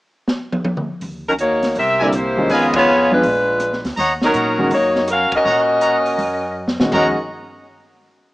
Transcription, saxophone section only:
0, 0, Header, 1, 2, 480
1, 0, Start_track
1, 0, Key_signature, -6, "minor"
1, 0, Tempo, 369231
1, 1322, Time_signature, 4, 2, 24, 8
1, 10834, End_track
2, 0, Start_track
2, 0, Title_t, "Saxophone section"
2, 0, Program_c, 0, 65
2, 1666, Note_on_c, 0, 63, 70
2, 1667, Note_on_c, 0, 54, 67
2, 1670, Note_on_c, 0, 61, 71
2, 1672, Note_on_c, 0, 70, 81
2, 1734, Note_off_c, 0, 54, 0
2, 1734, Note_off_c, 0, 63, 0
2, 1737, Note_off_c, 0, 61, 0
2, 1738, Note_off_c, 0, 70, 0
2, 1828, Note_on_c, 0, 58, 76
2, 1829, Note_on_c, 0, 66, 77
2, 1830, Note_on_c, 0, 63, 70
2, 1832, Note_on_c, 0, 73, 84
2, 2263, Note_off_c, 0, 58, 0
2, 2264, Note_off_c, 0, 63, 0
2, 2264, Note_off_c, 0, 66, 0
2, 2265, Note_off_c, 0, 73, 0
2, 2315, Note_on_c, 0, 67, 77
2, 2316, Note_on_c, 0, 60, 77
2, 2322, Note_on_c, 0, 70, 83
2, 2325, Note_on_c, 0, 76, 104
2, 2616, Note_off_c, 0, 60, 0
2, 2616, Note_off_c, 0, 67, 0
2, 2620, Note_off_c, 0, 70, 0
2, 2621, Note_off_c, 0, 76, 0
2, 2628, Note_on_c, 0, 64, 69
2, 2629, Note_on_c, 0, 74, 78
2, 2630, Note_on_c, 0, 67, 70
2, 2632, Note_on_c, 0, 58, 73
2, 2774, Note_off_c, 0, 64, 0
2, 2774, Note_off_c, 0, 67, 0
2, 2776, Note_off_c, 0, 58, 0
2, 2778, Note_off_c, 0, 74, 0
2, 2789, Note_on_c, 0, 64, 72
2, 2789, Note_on_c, 0, 72, 80
2, 2790, Note_on_c, 0, 67, 76
2, 2791, Note_on_c, 0, 58, 75
2, 3257, Note_off_c, 0, 64, 0
2, 3257, Note_off_c, 0, 72, 0
2, 3258, Note_off_c, 0, 58, 0
2, 3258, Note_off_c, 0, 67, 0
2, 3269, Note_on_c, 0, 68, 82
2, 3270, Note_on_c, 0, 59, 84
2, 3271, Note_on_c, 0, 75, 89
2, 3273, Note_on_c, 0, 65, 81
2, 3574, Note_off_c, 0, 59, 0
2, 3574, Note_off_c, 0, 68, 0
2, 3575, Note_off_c, 0, 65, 0
2, 3575, Note_off_c, 0, 75, 0
2, 3590, Note_on_c, 0, 65, 86
2, 3590, Note_on_c, 0, 68, 83
2, 3592, Note_on_c, 0, 59, 83
2, 3593, Note_on_c, 0, 73, 93
2, 4024, Note_off_c, 0, 65, 0
2, 4024, Note_off_c, 0, 68, 0
2, 4025, Note_off_c, 0, 59, 0
2, 4025, Note_off_c, 0, 73, 0
2, 4073, Note_on_c, 0, 56, 71
2, 4075, Note_on_c, 0, 71, 78
2, 4077, Note_on_c, 0, 65, 71
2, 4080, Note_on_c, 0, 62, 71
2, 4967, Note_off_c, 0, 56, 0
2, 4968, Note_off_c, 0, 71, 0
2, 4969, Note_off_c, 0, 65, 0
2, 4970, Note_off_c, 0, 62, 0
2, 5515, Note_on_c, 0, 61, 77
2, 5517, Note_on_c, 0, 63, 77
2, 5519, Note_on_c, 0, 70, 88
2, 5520, Note_on_c, 0, 54, 80
2, 6099, Note_off_c, 0, 61, 0
2, 6100, Note_off_c, 0, 63, 0
2, 6101, Note_off_c, 0, 70, 0
2, 6102, Note_off_c, 0, 54, 0
2, 6148, Note_on_c, 0, 66, 77
2, 6150, Note_on_c, 0, 63, 74
2, 6150, Note_on_c, 0, 73, 98
2, 6154, Note_on_c, 0, 58, 80
2, 6585, Note_off_c, 0, 66, 0
2, 6586, Note_off_c, 0, 63, 0
2, 6586, Note_off_c, 0, 73, 0
2, 6588, Note_off_c, 0, 58, 0
2, 6643, Note_on_c, 0, 70, 84
2, 6647, Note_on_c, 0, 66, 82
2, 6648, Note_on_c, 0, 77, 89
2, 6651, Note_on_c, 0, 61, 79
2, 6941, Note_off_c, 0, 70, 0
2, 6943, Note_off_c, 0, 66, 0
2, 6944, Note_off_c, 0, 77, 0
2, 6945, Note_off_c, 0, 61, 0
2, 6968, Note_on_c, 0, 75, 97
2, 6970, Note_on_c, 0, 61, 83
2, 6972, Note_on_c, 0, 70, 79
2, 6974, Note_on_c, 0, 66, 86
2, 8810, Note_off_c, 0, 75, 0
2, 8812, Note_off_c, 0, 61, 0
2, 8812, Note_off_c, 0, 70, 0
2, 8813, Note_off_c, 0, 66, 0
2, 9031, Note_on_c, 0, 66, 70
2, 9032, Note_on_c, 0, 70, 71
2, 9033, Note_on_c, 0, 61, 69
2, 9034, Note_on_c, 0, 75, 80
2, 9312, Note_off_c, 0, 66, 0
2, 9312, Note_off_c, 0, 70, 0
2, 9313, Note_off_c, 0, 61, 0
2, 9313, Note_off_c, 0, 75, 0
2, 10834, End_track
0, 0, End_of_file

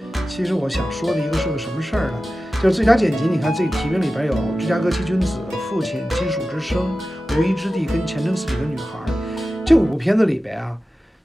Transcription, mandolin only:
0, 0, Header, 1, 2, 480
1, 0, Start_track
1, 0, Key_signature, 3, "major"
1, 0, Tempo, 595238
1, 601, Time_signature, 4, 2, 24, 8
1, 8007, End_track
2, 0, Start_track
2, 0, Title_t, "Mandolin"
2, 0, Program_c, 0, 25
2, 0, Note_on_c, 0, 74, 61
2, 220, Note_off_c, 0, 74, 0
2, 594, Note_on_c, 0, 73, 98
2, 711, Note_off_c, 0, 73, 0
2, 961, Note_on_c, 0, 71, 67
2, 1189, Note_off_c, 0, 71, 0
2, 1320, Note_on_c, 0, 73, 71
2, 1434, Note_off_c, 0, 73, 0
2, 1803, Note_on_c, 0, 71, 61
2, 2140, Note_off_c, 0, 71, 0
2, 2516, Note_on_c, 0, 73, 101
2, 2631, Note_off_c, 0, 73, 0
2, 2880, Note_on_c, 0, 71, 61
2, 3107, Note_off_c, 0, 71, 0
2, 3238, Note_on_c, 0, 73, 70
2, 3352, Note_off_c, 0, 73, 0
2, 3719, Note_on_c, 0, 69, 66
2, 4057, Note_off_c, 0, 69, 0
2, 4437, Note_on_c, 0, 73, 96
2, 4552, Note_off_c, 0, 73, 0
2, 4805, Note_on_c, 0, 71, 63
2, 5030, Note_off_c, 0, 71, 0
2, 5161, Note_on_c, 0, 73, 74
2, 5274, Note_off_c, 0, 73, 0
2, 5638, Note_on_c, 0, 71, 66
2, 5977, Note_off_c, 0, 71, 0
2, 6355, Note_on_c, 0, 76, 108
2, 6471, Note_off_c, 0, 76, 0
2, 6719, Note_on_c, 0, 73, 63
2, 6948, Note_off_c, 0, 73, 0
2, 7071, Note_on_c, 0, 71, 70
2, 7189, Note_off_c, 0, 71, 0
2, 7557, Note_on_c, 0, 71, 65
2, 7897, Note_off_c, 0, 71, 0
2, 8007, End_track
0, 0, End_of_file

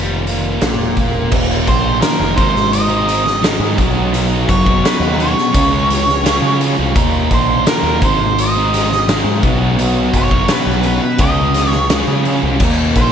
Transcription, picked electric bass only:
0, 0, Header, 1, 2, 480
1, 0, Start_track
1, 0, Tempo, 705053
1, 903, Time_signature, 4, 2, 24, 8
1, 8931, End_track
2, 0, Start_track
2, 0, Title_t, "Picked electric bass"
2, 0, Program_c, 0, 34
2, 0, Note_on_c, 0, 29, 91
2, 396, Note_off_c, 0, 29, 0
2, 416, Note_on_c, 0, 34, 87
2, 540, Note_off_c, 0, 34, 0
2, 540, Note_on_c, 0, 28, 83
2, 874, Note_off_c, 0, 28, 0
2, 899, Note_on_c, 0, 27, 98
2, 1119, Note_off_c, 0, 27, 0
2, 1141, Note_on_c, 0, 34, 107
2, 1360, Note_off_c, 0, 34, 0
2, 1496, Note_on_c, 0, 29, 84
2, 1608, Note_off_c, 0, 29, 0
2, 1617, Note_on_c, 0, 32, 83
2, 2432, Note_off_c, 0, 32, 0
2, 2449, Note_on_c, 0, 44, 92
2, 2564, Note_off_c, 0, 44, 0
2, 2576, Note_on_c, 0, 35, 105
2, 3031, Note_off_c, 0, 35, 0
2, 3055, Note_on_c, 0, 30, 97
2, 3276, Note_off_c, 0, 30, 0
2, 3404, Note_on_c, 0, 39, 94
2, 3629, Note_off_c, 0, 39, 0
2, 3776, Note_on_c, 0, 37, 110
2, 4351, Note_off_c, 0, 37, 0
2, 4370, Note_on_c, 0, 49, 88
2, 4593, Note_off_c, 0, 49, 0
2, 4620, Note_on_c, 0, 36, 89
2, 4729, Note_off_c, 0, 36, 0
2, 4738, Note_on_c, 0, 39, 106
2, 4957, Note_off_c, 0, 39, 0
2, 4976, Note_on_c, 0, 34, 90
2, 5196, Note_off_c, 0, 34, 0
2, 5329, Note_on_c, 0, 39, 85
2, 5443, Note_off_c, 0, 39, 0
2, 5458, Note_on_c, 0, 32, 95
2, 6272, Note_off_c, 0, 32, 0
2, 6292, Note_on_c, 0, 44, 82
2, 6405, Note_off_c, 0, 44, 0
2, 6420, Note_on_c, 0, 35, 101
2, 6873, Note_off_c, 0, 35, 0
2, 6899, Note_on_c, 0, 30, 93
2, 7117, Note_off_c, 0, 30, 0
2, 7257, Note_on_c, 0, 35, 89
2, 7476, Note_off_c, 0, 35, 0
2, 7616, Note_on_c, 0, 37, 104
2, 8191, Note_off_c, 0, 37, 0
2, 8220, Note_on_c, 0, 49, 76
2, 8438, Note_off_c, 0, 49, 0
2, 8463, Note_on_c, 0, 36, 87
2, 8571, Note_off_c, 0, 36, 0
2, 8582, Note_on_c, 0, 39, 96
2, 8799, Note_off_c, 0, 39, 0
2, 8822, Note_on_c, 0, 34, 101
2, 8931, Note_off_c, 0, 34, 0
2, 8931, End_track
0, 0, End_of_file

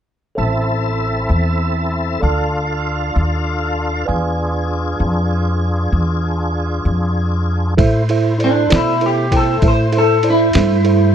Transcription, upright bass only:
0, 0, Header, 1, 2, 480
1, 0, Start_track
1, 0, Tempo, 616650
1, 290, Time_signature, 12, 3, 24, 8
1, 8678, End_track
2, 0, Start_track
2, 0, Title_t, "Upright bass"
2, 0, Program_c, 0, 32
2, 294, Note_on_c, 0, 33, 62
2, 993, Note_off_c, 0, 33, 0
2, 1009, Note_on_c, 0, 40, 62
2, 1711, Note_off_c, 0, 40, 0
2, 1732, Note_on_c, 0, 38, 64
2, 2433, Note_off_c, 0, 38, 0
2, 2460, Note_on_c, 0, 39, 66
2, 3158, Note_off_c, 0, 39, 0
2, 3181, Note_on_c, 0, 40, 62
2, 3878, Note_off_c, 0, 40, 0
2, 3891, Note_on_c, 0, 41, 69
2, 4593, Note_off_c, 0, 41, 0
2, 4611, Note_on_c, 0, 40, 66
2, 5313, Note_off_c, 0, 40, 0
2, 5333, Note_on_c, 0, 41, 66
2, 6034, Note_off_c, 0, 41, 0
2, 6057, Note_on_c, 0, 45, 77
2, 6755, Note_off_c, 0, 45, 0
2, 6788, Note_on_c, 0, 47, 79
2, 7479, Note_off_c, 0, 47, 0
2, 7489, Note_on_c, 0, 45, 72
2, 8189, Note_off_c, 0, 45, 0
2, 8214, Note_on_c, 0, 43, 74
2, 8678, Note_off_c, 0, 43, 0
2, 8678, End_track
0, 0, End_of_file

